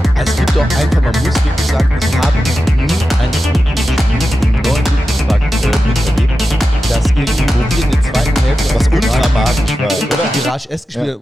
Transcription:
<<
  \new Staff \with { instrumentName = "Acid bass" } { \clef bass \time 4/4 \key g \dorian \tempo 4 = 137 d16 d16 a16 c16 d16 a16 f16 d16 d16 c16 a16 d16 d16 d16 a,16 d16 | d16 d16 a16 c16 d16 a16 e16 d16 d16 c16 e16 a,16 g16 d'16 d16 d'16 | d16 d16 a16 c16 d16 a16 e16 d16 d16 c16 a16 d16 d16 d16 a,16 d16 | d16 d16 a16 c16 d16 a16 e16 d16 d16 c16 a16 d16 d16 d16 a,16 d16 |
d16 d16 a16 c16 d16 a16 f16 d16 d16 c16 a16 d16 d16 d16 a,16 d16 | d16 d16 a16 c16 d16 a16 e16 d16 d16 c16 d'16 a16 d'16 a16 e16 d'16 | }
  \new Staff \with { instrumentName = "Analog synth bass" } { \clef bass \time 4/4 \key g \dorian r16 d,16 d,16 d,16 r16 d,16 d,16 d,16 r16 d,16 d,16 d,16 r16 e,16 d,16 d,16 | r16 e,16 e,16 e,16 r16 e,16 e,16 e,16 r16 e,16 e,16 e,16 r16 f,16 e,16 e,16 | r16 c,16 c,16 c,16 r16 c,16 c,16 c,16 r16 c,16 c,16 c,16 r16 d,16 c,16 c,16 | r16 a,,16 a,,16 a,,16 r16 a,,16 a,,16 a,,16 r16 a,,16 a,,16 a,,16 r16 bes,,16 a,,16 a,,16 |
r16 g,,16 g,,16 g,,16 r16 g,,16 g,,16 g,,16 r16 g,,16 g,,16 g,,16 r16 a,,16 g,,16 g,,16 | r16 a,,16 a,,16 a,,16 r16 a,,16 a,,16 a,,16 r2 | }
  \new DrumStaff \with { instrumentName = "Drums" } \drummode { \time 4/4 <hh bd>8 hho16 hh16 <hc hh bd>16 toml16 hho16 hh16 <hh bd>8 <hho toml>16 hh16 <hc hh bd>8 hho16 hh16 | <hh bd>8 hho16 hh16 <hc hh bd>16 toml16 hho16 hh16 <hh bd>8 hho16 hh16 <hc hh bd>8 hho16 hh16 | <hh bd>8 hho16 hh16 <hc hh bd>16 toml16 hho16 hh16 <hh bd>8 <hho toml>16 hh16 <hc hh bd>8 hho16 hh16 | <hh bd>8 hho16 hh16 <hc hh bd>16 toml16 hho16 hh16 <hh bd>8 hho16 hh16 <hc hh bd>8 hho16 hh16 |
<hh bd>8 hho16 hh16 <hc hh bd>16 toml16 hho16 hh16 <hh bd>8 <hho toml>16 hh16 <hc hh bd>8 hho16 hh16 | <hh bd>8 hho16 hh16 <hc hh bd>16 toml16 hho16 hh16 hh8 hho16 hh16 <hc hh>8 hho16 hh16 | }
>>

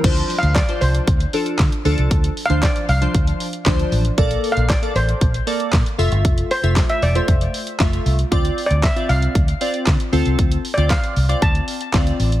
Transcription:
<<
  \new Staff \with { instrumentName = "Steel pan" } { \time 4/4 \key d \minor \tempo 4 = 116 \tuplet 3/2 { r4 f''8 } d''8 c''2 r8 | \tuplet 3/2 { r4 f''8 } d''8 f''2 r8 | \tuplet 3/2 { r4 f''8 } d''8 c''2 r8 | r8 c''8. e''16 d''16 c''4.~ c''16 r8 |
\tuplet 3/2 { r4 d''8 } e''8 f''4. r4 | \tuplet 3/2 { r4 d''8 } f''4 a''4. r8 | }
  \new Staff \with { instrumentName = "Synth keys" } { \time 4/4 \key d \minor <f d' c''>8. r8 <f d' c''>8. r8 <f d' a'>8. r16 <f d' a'>8~ | <f d' a'>16 r8 <f d' c''>8. r16 <f d' c''>8. r8 <f d' c''>8. r16 | <bes a' d''>8. r8 <bes a' d''>8. r8 <bes a' d''>8. r16 <a f' e''>8~ | <a f' e''>8 r16 <a f' e''>8. r16 <a f' e''>8. r8 <a f' e''>8. r16 |
<c' f' d''>8. r8 <c' f' d''>8. r8 <c' f' d''>8. r16 <c' f' a'>8~ | <c' f' a'>16 r8 <c' f' d''>8. r16 <c' f' d''>8. r8 <c' f' d''>8. r16 | }
  \new Staff \with { instrumentName = "Fingered electric bass" } { \clef bass \time 4/4 \key d \minor d,8 r16 d,8 r16 c,8 d,8 r8 d16 r16 d,16 c,16 | d,8 r16 d,8 r16 c,8 d,8 r8 d,8 a,,8 | bes,,8 r16 bes,,8 r16 a,,8 bes,,8 r8 bes,16 r16 f,,16 g,,16 | f,,8 r16 f,,8 r16 e,,8 f,,8 r8 f,,8 c,8 |
d,8 r16 d,8 r16 c,8 d,8 r8 d16 r16 d,16 c,16 | d,8 r16 d,8 r16 c,8 d,8 r8 d,8 a,,8 | }
  \new DrumStaff \with { instrumentName = "Drums" } \drummode { \time 4/4 <cymc hh bd>16 hh16 hho16 hh16 <hc hh bd sn>16 hh16 hho16 hh16 <hh bd>16 hh16 hho16 hh16 <hc hh bd sn>16 hh16 hho16 hh16 | <hh bd>16 hh16 hho16 hh16 <hc hh bd sn>16 hh16 hho16 hh16 <hh bd>16 hh16 hho16 hh16 <hc hh bd sn>16 hh16 hho16 hh16 | <hh bd>16 hh16 hho16 hh16 <hc hh bd sn>16 hh16 hho16 hh16 <hh bd>16 hh16 hho16 hh16 <hc hh bd sn>16 hh16 hho16 hh16 | <hh bd>16 hh16 hho16 hh16 <hc hh bd sn>16 hh16 hho16 hh16 <hh bd>16 hh16 hho16 hh16 <hc hh bd sn>16 hh16 hho16 hh16 |
<hh bd>16 hh16 hho16 hh16 <hc hh bd sn>16 hh16 hho16 hh16 <hh bd>16 hh16 hho16 hh16 <hc hh bd sn>16 hh16 hho16 hh16 | <hh bd>16 hh16 hho16 hh16 <hc hh bd sn>16 hh16 hho16 hh16 <hh bd>16 hh16 hho16 hh16 <hc hh bd sn>16 hh16 hho16 hh16 | }
>>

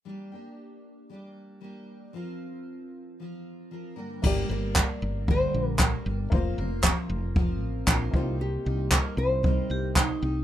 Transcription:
<<
  \new Staff \with { instrumentName = "Nylon-string guitar" } { \time 4/4 \key g \minor \tempo 4 = 115 r1 | r1 | g'8 bes'4. c''4 bes'8. r16 | r2. r8 f'8 |
g'4 bes'8 c''2 r8 | }
  \new Staff \with { instrumentName = "Upright piano" } { \time 4/4 \key g \minor r1 | r1 | <bes g' d''>1 | <bes f' c''>2.~ <bes f' c''>8 <bes ees' c''>8~ |
<bes ees' c''>2.~ <bes ees' c''>8 r8 | }
  \new Staff \with { instrumentName = "Vibraphone" } { \time 4/4 \key g \minor r1 | r1 | r1 | r1 |
r2 r8 g'8 ees'4 | }
  \new Staff \with { instrumentName = "Steel-string acoustic guitar" } { \time 4/4 \key g \minor <g bes d' g'>8 <bes d' g'>4. <g bes d' g'>4 <g bes d' g'>4 | <f c' f' bes'>2 <f c' f' bes'>4 <f c' f' bes'>8 <g, d g bes d' bes'>8 | <g, d g bes d' bes'>8 <g bes d' bes'>8 <g bes d' bes'>4 <g, d g bes d' bes'>4 <g bes d' bes'>8 <g bes d' bes'>8 | <f c' f' bes'>8 <c' f' bes'>8 <f c' f' bes'>4 <f c' f' bes'>4 <f c' f' bes'>8 <c g bes ees' g'>8~ |
<c g bes ees' g'>8 <bes ees' g'>8 <g bes ees' g'>4 <c g bes ees' g'>4 <g bes ees' g'>8 <bes ees' g'>8 | }
  \new Staff \with { instrumentName = "Fretless electric bass" } { \clef bass \time 4/4 \key g \minor r1 | r1 | g,,8 g,,8. r16 g,,4 bes,,4 g,,8 | f,,8 f,,8. r16 f,,4 a,,8 bes,,8 c,8~ |
c,8 c,8. r16 c,4 c,4 c,8 | }
  \new DrumStaff \with { instrumentName = "Drums" } \drummode { \time 4/4 r4 r4 r4 r4 | r4 r4 r4 r4 | <cymc bd>4 <hc bd>4 bd4 <hc bd>4 | bd4 <hc bd>4 bd4 <hc bd>8 bd8 |
r4 <hc bd>4 bd4 <hc bd>4 | }
>>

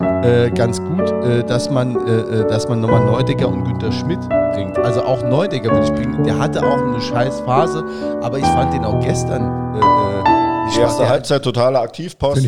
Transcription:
\new Staff \with { instrumentName = "Grand piano" } { \time 3/4 \key b \minor \tempo 4 = 64 << { e''4 d''4 r8 a'8 | b'4. e''8 d''4 | cis''4 b'4 r4 | g''4. b''8 a''4 | } \\ { fis,8 fis8 a8 d'8 fis'8 d'8 | b,,8 fis,8 b8 d'8 fis'8 d'8 | d,8 d8 b8 d'8 fis'8 d'8 | e,8 b,8 b8 d'8 e'8 d'8 | } >> }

